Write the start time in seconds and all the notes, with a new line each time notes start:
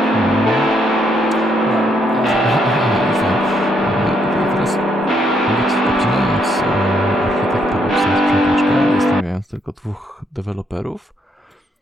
Already playing: A2 E3 C4 E4 A4
0.46 A2 E3 C4 E4 A4
2.24 E2 B2 E3 G3 E4 G4
5.07 E2 B2 E3 G3 E4 G4
7.89 G2 D3 G3 B3 D4 G4